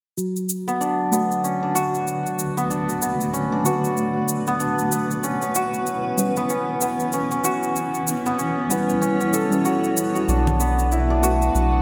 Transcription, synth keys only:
1.11 1.21 A3 medium
1.11 1.22 D4 medium
1.11 1.22 F#4 medium
1.11 1.22 B4 medium
3.63 5.21 D3 medium
3.63 5.21 A3 medium
3.63 5.22 F#4 medium
3.63 5.22 B4 medium
6.17 6.27 G3 medium
6.17 6.27 C#4 medium
6.17 6.27 E4 medium
6.17 6.28 B4 medium
8.68 9.48 G3 medium
8.68 9.48 C#4 medium
8.68 9.49 E4 medium
8.68 9.50 B4 medium
9.50 10.26 G3 medium
9.50 10.27 C#4 medium
9.50 10.27 E4 medium
9.50 10.28 B4 medium
11.22 11.32 A3 medium
11.22 11.32 D4 medium
11.22 11.33 F#4 medium
11.22 11.33 B4 medium

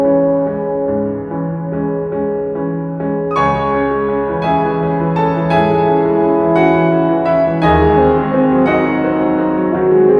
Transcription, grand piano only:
0.00 0.84 C#2 soft
0.00 0.04 E3 soft
0.00 0.41 E3 soft
0.00 0.46 G#3 soft
0.00 0.05 C#4 soft
0.05 0.42 C#4 soft
0.46 0.84 G#3 soft
0.46 0.84 C#4 soft
0.88 1.55 G#2 soft
1.30 1.67 E3 soft
1.30 1.68 C#4 soft
1.72 2.09 G#3 soft
1.72 2.10 C#4 soft
2.12 2.51 G#3 soft
2.12 2.51 C#4 soft
2.55 2.95 E3 soft
2.55 2.95 C#4 soft
3.00 3.35 G#3 soft
3.00 3.35 C#4 soft
3.31 3.38 D#6 medium
3.36 5.48 C#2 medium
3.36 4.42 C#5 medium
3.36 4.41 G#5 medium
3.36 4.45 C#6 loud
3.55 3.84 G#3 soft
3.74 4.03 C#4 soft
3.91 4.20 G#3 soft
4.09 4.39 C#4 soft
4.28 4.58 E3 soft
4.42 4.75 C#4 soft
4.42 5.13 G#4 medium
4.42 5.13 E5 medium
4.42 5.16 G#5 medium
4.64 4.93 E3 soft
4.83 5.11 C#4 soft
5.00 5.28 E3 soft
5.16 5.46 C#4 soft
5.16 5.50 A4 medium
5.16 5.52 A5 medium
5.36 5.64 E3 soft
5.50 5.81 G#2 soft
5.50 6.53 G#4 medium
5.50 6.52 E5 medium
5.50 6.56 G#5 medium
5.70 5.98 G#3 soft
5.88 6.16 C#4 soft
6.05 6.33 G#3 soft
6.22 6.50 C#4 soft
6.40 6.68 E3 soft
6.56 6.86 C#4 soft
6.56 7.23 F#4 medium
6.56 7.26 F#5 medium
6.75 7.03 E3 soft
6.92 7.20 C#4 soft
7.09 7.37 E3 soft
7.25 7.56 C#4 soft
7.25 7.60 E4 medium
7.25 7.61 E5 medium
7.46 7.63 E3 soft
7.62 9.70 D#1 medium
7.62 9.70 D#2 medium
7.62 8.63 G#4 medium
7.62 8.63 D#5 medium
7.62 8.67 G#5 medium
7.82 8.09 G#3 soft
8.00 8.26 C4 soft
8.18 8.44 G#3 soft
8.33 8.61 C4 soft
8.51 8.78 F#3 soft
8.66 8.96 C4 soft
8.66 10.20 F#4 medium
8.66 10.20 D#5 medium
8.66 10.20 F#5 medium
8.85 9.14 F#3 soft
9.04 9.32 C4 soft
9.21 9.49 F#3 soft
9.38 9.66 C4 soft
9.57 9.84 F#3 soft
9.75 10.02 D#3 soft
9.91 10.19 G#3 soft
10.08 10.20 C4 soft

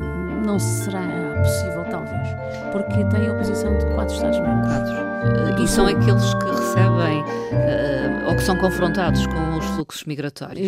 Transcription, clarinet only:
0.00 0.51 F4 medium
0.55 1.34 D4 medium
1.35 2.86 A3 medium
2.90 3.65 A#3 medium
3.65 4.44 D4 medium
4.46 5.21 A#3 medium
5.21 6.45 G3 medium
6.75 7.53 D#4 medium
7.52 9.07 D4 medium
9.08 9.80 E4 medium

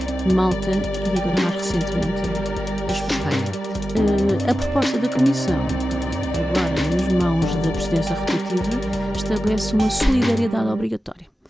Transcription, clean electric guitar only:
0.00 0.51 D5 loud
0.08 0.51 C4 medium
0.51 1.36 G3 medium
1.16 2.46 G5 medium
1.38 1.80 G3 loud
1.81 2.23 G3 medium
2.24 3.09 G3 loud
2.89 3.97 G5 medium
3.10 3.52 G3 medium
3.54 3.97 G3 medium
3.97 4.82 C4 medium
4.62 5.91 D5 loud
4.83 5.25 C4 medium
5.26 5.68 C4 medium
5.69 6.54 C4 medium
6.34 7.42 D5 loud
6.56 6.98 C4 medium
6.99 7.42 C4 medium
7.42 8.27 G3 medium
8.07 9.36 G5 medium
8.28 8.70 G3 loud
8.71 9.14 G3 medium
9.15 10.00 G3 loud
9.79 10.83 G5 medium
10.01 10.43 G3 loud
10.44 10.83 G3 medium

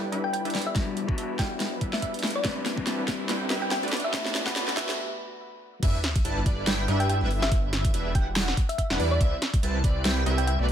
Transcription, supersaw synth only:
0.12 0.42 G3 medium
0.12 0.42 D4 medium
0.12 0.42 E4 medium
0.12 0.42 B4 medium
0.12 0.42 E5 medium
0.45 1.16 G3 medium
0.45 1.16 D4 medium
0.45 1.16 E4 medium
0.45 1.16 B4 medium
0.45 1.16 E5 medium
1.18 1.37 G3 medium
1.18 1.37 D4 medium
1.18 1.37 E4 medium
1.18 1.37 B4 medium
1.18 1.37 E5 medium
1.39 1.79 G3 medium
1.39 1.79 D4 medium
1.39 1.79 E4 medium
1.39 1.79 B4 medium
1.39 1.79 F#5 medium
1.81 2.00 G3 medium
1.81 2.00 D4 medium
1.81 2.00 E4 medium
1.81 2.00 B4 medium
1.81 2.00 E5 loud
2.02 2.42 G3 medium
2.02 2.42 D4 medium
2.02 2.42 E4 medium
2.02 2.42 B4 medium
2.02 2.42 E5 loud
2.44 2.59 G3 loud
2.44 2.59 C4 medium
2.44 2.59 E4 medium
2.44 2.59 B4 medium
2.44 2.59 E5 loud
2.87 3.02 G3 loud
2.87 3.02 C4 medium
2.87 3.02 E4 medium
2.87 3.02 B4 medium
2.87 3.02 A5 loud
3.08 3.27 G3 medium
3.08 3.27 C4 medium
3.08 3.27 E4 medium
3.08 3.27 B4 medium
3.08 3.27 D5 medium
3.29 3.48 G3 medium
3.29 3.48 C4 medium
3.29 3.48 E4 medium
3.29 3.48 B4 medium
3.29 3.48 G5 medium
3.50 3.80 G3 medium
3.50 3.80 C4 medium
3.50 3.80 E4 medium
3.50 3.80 B4 medium
3.50 3.80 E5 medium
3.83 4.54 A3 medium
3.83 4.54 D4 medium
3.83 4.54 F#4 medium
3.83 4.54 B4 medium
3.83 4.54 D5 loud
4.56 4.75 A3 medium
4.56 4.75 D4 medium
4.56 4.75 F#4 medium
4.56 4.75 B4 medium
4.56 4.75 D5 medium
4.77 4.98 A3 medium
4.77 4.98 D4 medium
4.77 4.98 F#4 medium
4.77 4.98 B4 medium
4.77 4.98 E5 medium
5.83 5.97 G3 loud
5.83 5.97 D4 medium
5.83 5.97 E4 medium
5.83 5.97 B4 medium
5.83 5.97 E5 loud
6.25 6.40 G3 loud
6.25 6.40 D4 medium
6.25 6.40 E4 medium
6.25 6.40 B4 medium
6.25 6.40 A5 loud
6.46 6.65 G3 medium
6.46 6.65 D4 medium
6.46 6.65 E4 medium
6.46 6.65 B4 medium
6.46 6.65 D5 medium
6.67 6.86 G3 medium
6.67 6.86 D4 medium
6.67 6.86 E4 medium
6.67 6.86 B4 medium
6.67 6.86 G5 medium
6.88 7.18 G3 medium
6.88 7.18 D4 medium
6.88 7.18 E4 medium
6.88 7.18 B4 medium
6.88 7.18 E5 medium
7.21 7.92 G3 medium
7.21 7.92 D4 medium
7.21 7.92 E4 medium
7.21 7.92 B4 medium
7.21 7.92 E5 loud
7.94 8.13 G3 medium
7.94 8.13 D4 medium
7.94 8.13 E4 medium
7.94 8.13 B4 medium
7.94 8.13 E5 medium
8.15 8.55 G3 medium
8.90 8.98 G3 loud
8.90 8.98 D4 medium
8.90 8.98 E4 medium
8.90 8.98 B4 medium
8.90 8.98 F#5 loud
8.99 9.18 G3 medium
8.99 9.18 D4 medium
8.99 9.18 E4 medium
8.99 9.18 B4 medium
8.99 9.18 D5 loud
9.21 9.35 G3 loud
9.21 9.35 C4 medium
9.21 9.35 E4 medium
9.21 9.35 B4 medium
9.21 9.35 E5 loud
9.63 9.78 G3 loud
9.63 9.78 C4 medium
9.63 9.78 E4 medium
9.63 9.78 B4 medium
9.63 9.78 A5 loud
9.84 10.03 G3 medium
9.84 10.03 C4 medium
9.84 10.03 E4 medium
9.84 10.03 B4 medium
9.84 10.03 D5 medium
10.05 10.24 G3 medium
10.05 10.24 C4 medium
10.05 10.24 E4 medium
10.05 10.24 B4 medium
10.05 10.24 G5 medium
10.26 10.56 G3 medium
10.26 10.56 C4 medium
10.26 10.56 E4 medium
10.26 10.56 B4 medium
10.26 10.56 E5 medium
10.59 10.71 A3 medium
10.59 10.71 D4 medium
10.59 10.71 F#4 medium
10.59 10.71 B4 medium
10.59 10.71 D5 loud

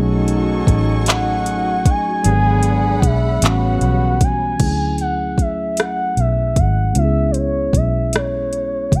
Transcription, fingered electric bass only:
0.00 0.64 B1 loud
0.68 2.20 A1 medium
2.26 2.99 G#1 loud
3.03 3.38 B1 medium
3.43 3.78 A1 medium
3.81 4.56 B1 medium
4.60 6.13 D2 medium
6.17 6.58 B1 medium
6.57 6.92 G#1 medium
6.96 7.70 C#2 medium
7.74 8.87 B1 medium
8.92 9.00 C#2 medium

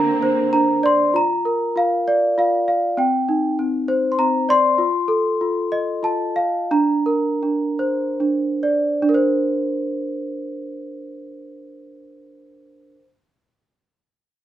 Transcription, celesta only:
0.00 0.52 D4 medium
0.00 0.84 A#4 medium
0.00 0.52 A#5 medium
0.22 1.15 C5 medium
0.53 1.15 D4 medium
0.53 0.81 A#5 medium
0.83 1.14 D5 medium
0.83 1.13 C6 medium
1.14 1.75 F4 medium
1.14 1.78 A#5 medium
1.45 2.67 A#4 medium
1.76 2.37 F4 medium
1.76 2.38 F5 medium
2.08 2.97 D5 medium
2.38 2.97 F4 medium
2.38 2.67 F5 medium
2.68 2.97 F5 medium
2.97 3.58 C4 medium
2.97 3.54 G5 medium
3.29 4.48 D#4 medium
3.59 4.18 C4 medium
3.88 4.78 C5 medium
4.12 4.18 C6 medium
4.19 4.78 C4 medium
4.19 4.46 A#5 medium
4.49 4.78 D5 medium
4.49 6.08 C6 medium
4.78 5.40 F4 medium
5.08 6.35 A4 medium
5.41 6.02 F4 medium
5.72 6.70 D#5 medium
6.03 6.69 F4 medium
6.03 6.66 A5 medium
6.36 6.69 F5 medium
6.71 7.41 D4 medium
6.71 8.17 A#5 medium
7.06 8.64 A#4 medium
7.43 8.19 D4 soft
7.79 9.09 C5 medium
8.20 9.01 D4 medium
8.63 9.09 D5 medium
9.02 12.93 D4 medium
9.09 13.00 A#4 medium
9.14 13.05 C5 medium

